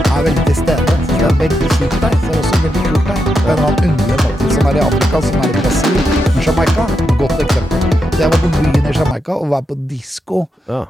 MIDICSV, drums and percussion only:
0, 0, Header, 1, 2, 480
1, 0, Start_track
1, 0, Key_signature, 1, "minor"
1, 0, Tempo, 413793
1, 1503, Time_signature, 4, 2, 24, 8
1, 10570, End_track
2, 0, Start_track
2, 0, Title_t, "Drums"
2, 63, Note_on_c, 9, 36, 122
2, 64, Note_on_c, 9, 39, 116
2, 64, Note_on_c, 9, 42, 77
2, 179, Note_off_c, 9, 36, 0
2, 180, Note_off_c, 9, 39, 0
2, 180, Note_off_c, 9, 42, 0
2, 184, Note_on_c, 9, 37, 43
2, 300, Note_off_c, 9, 37, 0
2, 303, Note_on_c, 9, 46, 97
2, 419, Note_off_c, 9, 46, 0
2, 423, Note_on_c, 9, 37, 42
2, 423, Note_on_c, 9, 42, 51
2, 539, Note_off_c, 9, 37, 0
2, 539, Note_off_c, 9, 42, 0
2, 543, Note_on_c, 9, 36, 117
2, 543, Note_on_c, 9, 42, 78
2, 659, Note_off_c, 9, 36, 0
2, 659, Note_off_c, 9, 42, 0
2, 783, Note_on_c, 9, 37, 83
2, 783, Note_on_c, 9, 46, 105
2, 899, Note_off_c, 9, 37, 0
2, 899, Note_off_c, 9, 46, 0
2, 903, Note_on_c, 9, 42, 51
2, 1019, Note_off_c, 9, 42, 0
2, 1023, Note_on_c, 9, 36, 123
2, 1023, Note_on_c, 9, 37, 41
2, 1023, Note_on_c, 9, 39, 117
2, 1023, Note_on_c, 9, 42, 78
2, 1139, Note_off_c, 9, 36, 0
2, 1139, Note_off_c, 9, 37, 0
2, 1139, Note_off_c, 9, 39, 0
2, 1139, Note_off_c, 9, 42, 0
2, 1263, Note_on_c, 9, 37, 41
2, 1263, Note_on_c, 9, 46, 93
2, 1379, Note_off_c, 9, 37, 0
2, 1379, Note_off_c, 9, 46, 0
2, 1384, Note_on_c, 9, 42, 51
2, 1500, Note_off_c, 9, 42, 0
2, 1503, Note_on_c, 9, 36, 122
2, 1504, Note_on_c, 9, 42, 82
2, 1619, Note_off_c, 9, 36, 0
2, 1620, Note_off_c, 9, 42, 0
2, 1624, Note_on_c, 9, 37, 82
2, 1740, Note_off_c, 9, 37, 0
2, 1744, Note_on_c, 9, 46, 106
2, 1860, Note_off_c, 9, 46, 0
2, 1864, Note_on_c, 9, 37, 42
2, 1864, Note_on_c, 9, 42, 53
2, 1980, Note_off_c, 9, 37, 0
2, 1980, Note_off_c, 9, 42, 0
2, 1983, Note_on_c, 9, 36, 115
2, 1984, Note_on_c, 9, 39, 115
2, 1984, Note_on_c, 9, 42, 81
2, 2099, Note_off_c, 9, 36, 0
2, 2100, Note_off_c, 9, 39, 0
2, 2100, Note_off_c, 9, 42, 0
2, 2104, Note_on_c, 9, 37, 44
2, 2220, Note_off_c, 9, 37, 0
2, 2224, Note_on_c, 9, 39, 59
2, 2224, Note_on_c, 9, 46, 95
2, 2340, Note_off_c, 9, 39, 0
2, 2340, Note_off_c, 9, 46, 0
2, 2344, Note_on_c, 9, 42, 52
2, 2460, Note_off_c, 9, 42, 0
2, 2463, Note_on_c, 9, 36, 116
2, 2464, Note_on_c, 9, 37, 86
2, 2464, Note_on_c, 9, 42, 79
2, 2579, Note_off_c, 9, 36, 0
2, 2580, Note_off_c, 9, 37, 0
2, 2580, Note_off_c, 9, 42, 0
2, 2704, Note_on_c, 9, 37, 43
2, 2704, Note_on_c, 9, 46, 105
2, 2820, Note_off_c, 9, 37, 0
2, 2820, Note_off_c, 9, 46, 0
2, 2824, Note_on_c, 9, 42, 54
2, 2940, Note_off_c, 9, 42, 0
2, 2943, Note_on_c, 9, 36, 119
2, 2944, Note_on_c, 9, 37, 43
2, 2944, Note_on_c, 9, 39, 115
2, 2944, Note_on_c, 9, 42, 80
2, 3059, Note_off_c, 9, 36, 0
2, 3060, Note_off_c, 9, 37, 0
2, 3060, Note_off_c, 9, 39, 0
2, 3060, Note_off_c, 9, 42, 0
2, 3184, Note_on_c, 9, 46, 91
2, 3300, Note_off_c, 9, 46, 0
2, 3304, Note_on_c, 9, 37, 82
2, 3304, Note_on_c, 9, 42, 54
2, 3420, Note_off_c, 9, 37, 0
2, 3420, Note_off_c, 9, 42, 0
2, 3423, Note_on_c, 9, 36, 117
2, 3424, Note_on_c, 9, 42, 83
2, 3539, Note_off_c, 9, 36, 0
2, 3540, Note_off_c, 9, 42, 0
2, 3544, Note_on_c, 9, 37, 40
2, 3660, Note_off_c, 9, 37, 0
2, 3663, Note_on_c, 9, 46, 101
2, 3779, Note_off_c, 9, 46, 0
2, 3783, Note_on_c, 9, 37, 42
2, 3783, Note_on_c, 9, 42, 55
2, 3899, Note_off_c, 9, 37, 0
2, 3899, Note_off_c, 9, 42, 0
2, 3903, Note_on_c, 9, 36, 115
2, 3903, Note_on_c, 9, 39, 114
2, 3903, Note_on_c, 9, 42, 85
2, 4019, Note_off_c, 9, 36, 0
2, 4019, Note_off_c, 9, 39, 0
2, 4019, Note_off_c, 9, 42, 0
2, 4143, Note_on_c, 9, 37, 83
2, 4143, Note_on_c, 9, 46, 90
2, 4259, Note_off_c, 9, 37, 0
2, 4259, Note_off_c, 9, 46, 0
2, 4264, Note_on_c, 9, 42, 55
2, 4380, Note_off_c, 9, 42, 0
2, 4383, Note_on_c, 9, 36, 114
2, 4384, Note_on_c, 9, 37, 40
2, 4384, Note_on_c, 9, 42, 82
2, 4499, Note_off_c, 9, 36, 0
2, 4500, Note_off_c, 9, 37, 0
2, 4500, Note_off_c, 9, 42, 0
2, 4624, Note_on_c, 9, 37, 41
2, 4624, Note_on_c, 9, 46, 103
2, 4740, Note_off_c, 9, 37, 0
2, 4740, Note_off_c, 9, 46, 0
2, 4743, Note_on_c, 9, 42, 55
2, 4859, Note_off_c, 9, 42, 0
2, 4863, Note_on_c, 9, 36, 117
2, 4863, Note_on_c, 9, 39, 119
2, 4863, Note_on_c, 9, 42, 81
2, 4979, Note_off_c, 9, 36, 0
2, 4979, Note_off_c, 9, 39, 0
2, 4979, Note_off_c, 9, 42, 0
2, 4983, Note_on_c, 9, 37, 83
2, 5099, Note_off_c, 9, 37, 0
2, 5103, Note_on_c, 9, 46, 91
2, 5219, Note_off_c, 9, 46, 0
2, 5223, Note_on_c, 9, 37, 40
2, 5223, Note_on_c, 9, 42, 55
2, 5339, Note_off_c, 9, 37, 0
2, 5339, Note_off_c, 9, 42, 0
2, 5343, Note_on_c, 9, 36, 119
2, 5343, Note_on_c, 9, 42, 84
2, 5459, Note_off_c, 9, 36, 0
2, 5459, Note_off_c, 9, 42, 0
2, 5463, Note_on_c, 9, 37, 40
2, 5463, Note_on_c, 9, 42, 39
2, 5579, Note_off_c, 9, 37, 0
2, 5579, Note_off_c, 9, 42, 0
2, 5583, Note_on_c, 9, 46, 104
2, 5699, Note_off_c, 9, 46, 0
2, 5703, Note_on_c, 9, 42, 57
2, 5819, Note_off_c, 9, 42, 0
2, 5823, Note_on_c, 9, 36, 114
2, 5823, Note_on_c, 9, 37, 79
2, 5823, Note_on_c, 9, 39, 123
2, 5823, Note_on_c, 9, 42, 85
2, 5939, Note_off_c, 9, 36, 0
2, 5939, Note_off_c, 9, 37, 0
2, 5939, Note_off_c, 9, 39, 0
2, 5939, Note_off_c, 9, 42, 0
2, 6063, Note_on_c, 9, 46, 92
2, 6179, Note_off_c, 9, 46, 0
2, 6183, Note_on_c, 9, 42, 55
2, 6299, Note_off_c, 9, 42, 0
2, 6302, Note_on_c, 9, 38, 67
2, 6302, Note_on_c, 9, 42, 82
2, 6418, Note_off_c, 9, 38, 0
2, 6418, Note_off_c, 9, 42, 0
2, 6423, Note_on_c, 9, 42, 42
2, 6463, Note_on_c, 9, 38, 78
2, 6539, Note_off_c, 9, 42, 0
2, 6543, Note_on_c, 9, 46, 101
2, 6579, Note_off_c, 9, 38, 0
2, 6623, Note_on_c, 9, 38, 85
2, 6659, Note_off_c, 9, 46, 0
2, 6663, Note_on_c, 9, 42, 57
2, 6739, Note_off_c, 9, 38, 0
2, 6779, Note_off_c, 9, 42, 0
2, 6783, Note_on_c, 9, 38, 92
2, 6783, Note_on_c, 9, 39, 125
2, 6783, Note_on_c, 9, 42, 84
2, 6899, Note_off_c, 9, 38, 0
2, 6899, Note_off_c, 9, 39, 0
2, 6899, Note_off_c, 9, 42, 0
2, 6903, Note_on_c, 9, 42, 39
2, 6943, Note_on_c, 9, 38, 97
2, 7019, Note_off_c, 9, 42, 0
2, 7023, Note_on_c, 9, 46, 94
2, 7059, Note_off_c, 9, 38, 0
2, 7103, Note_on_c, 9, 38, 106
2, 7139, Note_off_c, 9, 46, 0
2, 7143, Note_on_c, 9, 42, 58
2, 7219, Note_off_c, 9, 38, 0
2, 7259, Note_off_c, 9, 42, 0
2, 7263, Note_on_c, 9, 36, 124
2, 7263, Note_on_c, 9, 37, 39
2, 7263, Note_on_c, 9, 42, 86
2, 7263, Note_on_c, 9, 49, 76
2, 7379, Note_off_c, 9, 36, 0
2, 7379, Note_off_c, 9, 37, 0
2, 7379, Note_off_c, 9, 42, 0
2, 7379, Note_off_c, 9, 49, 0
2, 7503, Note_on_c, 9, 46, 107
2, 7619, Note_off_c, 9, 46, 0
2, 7623, Note_on_c, 9, 37, 76
2, 7623, Note_on_c, 9, 42, 57
2, 7739, Note_off_c, 9, 37, 0
2, 7739, Note_off_c, 9, 42, 0
2, 7743, Note_on_c, 9, 36, 119
2, 7743, Note_on_c, 9, 39, 127
2, 7743, Note_on_c, 9, 42, 85
2, 7859, Note_off_c, 9, 36, 0
2, 7859, Note_off_c, 9, 39, 0
2, 7859, Note_off_c, 9, 42, 0
2, 7863, Note_on_c, 9, 37, 38
2, 7979, Note_off_c, 9, 37, 0
2, 7983, Note_on_c, 9, 46, 96
2, 8099, Note_off_c, 9, 46, 0
2, 8103, Note_on_c, 9, 37, 39
2, 8103, Note_on_c, 9, 42, 57
2, 8219, Note_off_c, 9, 37, 0
2, 8219, Note_off_c, 9, 42, 0
2, 8223, Note_on_c, 9, 36, 121
2, 8223, Note_on_c, 9, 42, 85
2, 8339, Note_off_c, 9, 36, 0
2, 8339, Note_off_c, 9, 42, 0
2, 8463, Note_on_c, 9, 37, 77
2, 8463, Note_on_c, 9, 46, 106
2, 8579, Note_off_c, 9, 37, 0
2, 8579, Note_off_c, 9, 46, 0
2, 8583, Note_on_c, 9, 42, 56
2, 8699, Note_off_c, 9, 42, 0
2, 8703, Note_on_c, 9, 36, 123
2, 8703, Note_on_c, 9, 37, 37
2, 8703, Note_on_c, 9, 39, 125
2, 8703, Note_on_c, 9, 42, 86
2, 8819, Note_off_c, 9, 36, 0
2, 8819, Note_off_c, 9, 37, 0
2, 8819, Note_off_c, 9, 39, 0
2, 8819, Note_off_c, 9, 42, 0
2, 8943, Note_on_c, 9, 37, 39
2, 8943, Note_on_c, 9, 46, 92
2, 9059, Note_off_c, 9, 37, 0
2, 9059, Note_off_c, 9, 46, 0
2, 9063, Note_on_c, 9, 42, 57
2, 9179, Note_off_c, 9, 42, 0
2, 9183, Note_on_c, 9, 36, 126
2, 9183, Note_on_c, 9, 42, 82
2, 9299, Note_off_c, 9, 36, 0
2, 9299, Note_off_c, 9, 42, 0
2, 9303, Note_on_c, 9, 37, 78
2, 9419, Note_off_c, 9, 37, 0
2, 9423, Note_on_c, 9, 46, 113
2, 9539, Note_off_c, 9, 46, 0
2, 9543, Note_on_c, 9, 37, 38
2, 9543, Note_on_c, 9, 42, 54
2, 9659, Note_off_c, 9, 37, 0
2, 9659, Note_off_c, 9, 42, 0
2, 9662, Note_on_c, 9, 39, 125
2, 9662, Note_on_c, 9, 42, 81
2, 9663, Note_on_c, 9, 36, 125
2, 9778, Note_off_c, 9, 39, 0
2, 9778, Note_off_c, 9, 42, 0
2, 9779, Note_off_c, 9, 36, 0
2, 9783, Note_on_c, 9, 37, 39
2, 9899, Note_off_c, 9, 37, 0
2, 9903, Note_on_c, 9, 39, 65
2, 9903, Note_on_c, 9, 46, 98
2, 10019, Note_off_c, 9, 39, 0
2, 10019, Note_off_c, 9, 46, 0
2, 10023, Note_on_c, 9, 42, 54
2, 10139, Note_off_c, 9, 42, 0
2, 10143, Note_on_c, 9, 36, 127
2, 10143, Note_on_c, 9, 37, 79
2, 10143, Note_on_c, 9, 42, 81
2, 10259, Note_off_c, 9, 36, 0
2, 10259, Note_off_c, 9, 37, 0
2, 10259, Note_off_c, 9, 42, 0
2, 10383, Note_on_c, 9, 37, 39
2, 10383, Note_on_c, 9, 46, 112
2, 10499, Note_off_c, 9, 37, 0
2, 10499, Note_off_c, 9, 46, 0
2, 10503, Note_on_c, 9, 42, 55
2, 10570, Note_off_c, 9, 42, 0
2, 10570, End_track
0, 0, End_of_file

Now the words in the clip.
er veldig til stede. Hvis det er veldig kjipt der, så er det også veldig kult der. På en eller annen underlig måte. Sånn er det i Afrika, sånn er det i Brasil. Men Jamaica, godt eksempel. Så jeg var på byen i Jamaica og var på disko Ja.